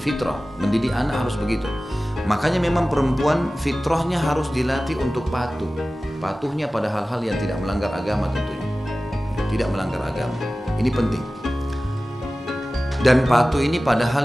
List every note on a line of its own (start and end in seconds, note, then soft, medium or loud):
0.00 0.84 G1 medium
0.00 1.13 D#3 medium
0.00 0.10 G#3 medium
0.00 0.36 C4 medium
0.00 1.14 G#4 medium
0.00 0.10 D#5 medium
0.08 0.62 G#3 medium
0.08 0.60 C4 medium
0.08 0.61 G#4 medium
0.08 0.59 C5 medium
0.08 0.62 D#5 medium
0.08 0.58 D#6 medium
0.36 0.87 C4 medium
0.60 1.65 G#3 medium
0.60 1.12 C4 medium
0.60 1.12 G#4 medium
0.60 1.11 C5 medium
0.60 1.13 D#5 medium
0.60 0.85 C6 medium
0.87 1.09 G1 medium
0.87 1.39 C4 medium
0.87 1.14 F6 medium
1.12 1.75 G#1 medium
1.12 3.20 D#3 medium
1.12 1.39 D#4 medium
1.12 1.38 F#4 medium
1.12 1.90 F#4 medium
1.12 1.38 G#4 medium
1.12 1.37 C5 medium
1.12 1.66 D#6 medium
1.38 2.41 C4 medium
1.38 1.64 D#4 soft
1.38 1.65 F#4 soft
1.38 1.64 C5 medium
1.64 2.16 G#3 medium
1.64 2.16 D#4 medium
1.64 2.16 F#4 medium
1.64 2.16 G#4 medium
1.64 2.17 C5 medium
1.64 1.89 C6 medium
1.90 2.12 G#1 medium
1.90 3.20 F#4 medium
1.90 2.17 A#5 medium
2.16 2.38 D#2 medium
2.16 2.68 G#3 medium
2.16 2.68 D#4 medium
2.16 2.68 F#4 loud
2.16 2.67 G#4 medium
2.16 2.69 C5 medium
2.16 2.69 G#5 medium
2.43 2.64 C2 medium
2.43 2.93 C4 medium
2.67 2.89 G#1 medium
2.67 3.18 G#3 medium
2.67 2.94 D#4 medium
2.67 2.93 F#4 medium
2.67 2.94 G#4 medium
2.67 2.91 C5 medium
2.67 2.92 A#5 medium
2.92 3.15 G#1 medium
2.92 3.25 C4 medium
2.92 3.18 D#4 soft
2.92 3.19 F#4 soft
2.92 3.19 C5 soft
2.92 3.18 C6 medium
3.18 3.41 C#2 medium
3.18 3.70 G#3 medium
3.18 3.45 C#4 medium
3.18 3.45 F4 medium
3.18 3.96 F4 medium
3.18 3.45 G#4 medium
3.18 3.43 C#5 loud
3.18 3.68 C#6 medium
3.44 4.47 C#4 medium
3.44 3.70 C#4 soft
3.44 3.71 F4 soft
3.44 3.71 C#5 medium
3.58 3.90 C#2 medium
3.70 4.22 G#3 medium
3.70 4.21 C#4 medium
3.70 4.22 F4 medium
3.70 4.21 G#4 medium
3.70 4.22 C#5 medium
3.70 4.25 D#6 medium
3.97 4.96 C#2 medium
3.97 5.05 F4 medium
4.22 4.73 G#3 medium
4.22 4.73 C#4 medium
4.22 4.73 F4 medium
4.22 4.72 G#4 medium
4.22 4.74 C#5 loud
4.22 4.76 C#6 medium
4.48 5.05 C#4 medium
4.73 5.00 G#3 medium
4.73 5.00 C#4 medium
4.73 5.00 F4 medium
4.73 4.99 G#4 medium
4.73 4.99 C#5 medium
4.73 5.01 C6 medium
4.99 5.21 D#2 loud
4.99 5.25 A#3 medium
4.99 5.52 D#4 medium
4.99 5.49 G4 medium
4.99 5.51 A#4 soft
4.99 5.50 D#5 medium
4.99 6.26 A#5 medium
5.26 5.87 D#2 loud
5.26 5.76 A#3 medium
5.26 6.02 G4 medium
5.50 6.84 D#4 medium
5.50 5.76 D#4 soft
5.50 5.76 G4 soft
5.50 5.77 D#5 medium
5.76 6.34 A#3 medium
5.76 6.03 D#4 medium
5.76 6.02 G4 medium
5.76 6.03 A#4 medium
5.76 6.01 D#5 medium
6.03 6.24 D#2 medium
6.03 6.30 D#4 soft
6.03 6.34 G4 medium
6.03 6.29 G4 soft
6.03 6.29 D#5 medium
7.31 7.64 G#1 medium
7.31 9.38 D#3 medium
7.31 11.41 G#3 medium
7.31 9.37 C4 medium
7.31 9.36 D#4 medium
7.31 8.35 D#4 medium
7.31 8.09 G#4 medium
7.31 8.36 G#4 medium
7.31 8.34 C5 medium
7.31 7.86 G#5 medium
7.35 8.36 D#5 loud
7.58 8.61 G#3 medium
7.71 8.03 D#2 medium
7.84 8.35 C4 medium
7.84 8.11 A#5 medium
8.09 8.41 C2 medium
8.09 9.38 G#4 medium
8.09 8.37 G#5 medium
8.35 8.87 C4 medium
8.35 8.61 D#4 medium
8.35 8.61 G#4 medium
8.35 8.61 C5 medium
8.35 8.59 D#5 loud
8.35 8.89 C6 medium
8.61 9.03 G#1 loud
8.61 9.12 G#3 medium
8.61 8.86 D#4 soft
8.61 8.87 G#4 medium
8.61 8.87 D#5 medium
8.85 9.90 C4 medium
8.85 9.13 D#4 medium
8.85 9.12 G#4 medium
8.85 9.12 C5 medium
8.85 9.11 D#5 medium
8.85 9.14 A#5 medium
9.12 9.34 G1 loud
9.12 9.64 G#3 medium
9.12 9.36 D#4 soft
9.12 9.36 G#4 soft
9.12 9.38 D#5 medium
9.12 9.39 G#5 medium
9.37 9.70 G#1 loud
9.37 11.45 D#3 medium
9.37 11.43 C4 medium
9.37 10.15 D#4 medium
9.37 11.43 F#4 medium
9.37 10.16 F#4 medium
9.37 10.15 F#4 medium
9.37 10.20 G#4 medium
9.37 10.14 C5 loud
9.37 9.92 C6 medium
9.64 10.67 G#3 medium
9.77 10.09 C2 medium
9.90 10.41 C4 medium
9.90 10.38 A#5 medium
10.15 10.48 A#1 medium
10.15 10.40 D#4 soft
10.15 11.45 F#4 medium
10.15 10.41 F#4 soft
10.15 10.41 C5 medium
10.40 10.92 C4 medium
10.40 10.67 D#4 medium
10.40 10.67 F#4 medium
10.40 10.67 G#4 medium
10.40 10.65 C5 medium
10.40 10.95 G#5 medium
10.66 11.10 G#1 loud
10.66 11.19 G#3 medium
10.66 10.93 D#4 soft
10.66 10.94 F#4 medium
10.66 10.93 C5 medium
10.93 11.50 C4 medium
10.93 11.44 D#4 medium
10.93 11.45 F#4 medium
10.93 11.42 G#4 medium
10.93 11.45 C5 medium
10.93 11.46 D#6 loud
11.19 11.44 G#3 medium
11.44 11.77 C#2 loud
11.44 13.23 C#3 medium
11.44 11.70 G#3 medium
11.44 12.22 C#4 medium
11.44 13.23 C#4 medium
11.44 13.24 F4 medium
11.44 12.22 F4 loud
11.44 12.21 F4 medium
11.44 12.22 G#4 loud
11.44 13.23 G#4 medium
11.44 12.20 C#5 loud
11.44 12.44 C#6 loud
11.71 12.73 G#3 medium
11.84 12.15 G#2 medium
11.97 12.47 C#4 medium
12.22 12.54 F2 medium
12.22 12.47 C#4 soft
12.22 13.31 F4 medium
12.22 12.47 F4 soft
12.22 12.48 C#5 medium
12.47 12.74 C#4 medium
12.47 12.99 C#4 medium
12.47 12.74 F4 medium
12.47 12.73 G#4 medium
12.47 12.72 C#5 medium
12.47 12.72 F6 loud
12.73 13.16 C#2 medium
12.73 13.31 G#3 medium
12.73 12.98 C#4 soft
12.73 12.99 F4 medium
12.73 12.99 C#5 medium
12.73 13.01 G#6 loud
12.98 13.25 C#4 medium
12.98 13.31 C#4 medium
12.98 13.26 F4 medium
12.98 13.25 G#4 medium
12.98 13.24 C#5 medium
12.98 13.27 C#6 loud
13.24 13.47 D#2 loud
13.24 14.12 D#3 medium
13.24 13.51 D#3 medium
13.24 14.12 D#4 medium
13.24 14.12 G4 medium
13.24 14.12 A#4 medium
13.24 14.12 D#5 medium
13.24 13.99 D#6 loud
13.29 14.12 G4 medium
13.51 13.83 D#2 loud
13.51 14.12 D#3 medium
13.51 14.12 G4 medium
13.77 14.12 A#3 medium
13.90 14.12 C#2 medium
13.96 14.03 E6 medium
14.03 14.12 D#4 medium
14.03 14.12 F6 loud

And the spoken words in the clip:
fitrah. Mendidik anak harus begitu. Makanya memang perempuan fitrahnya harus dilatih untuk patuh. Patuhnya pada hal-hal yang tidak melanggar agama tentunya. Ya, tidak melanggar agama. Ini penting. Dan patuh ini pada hal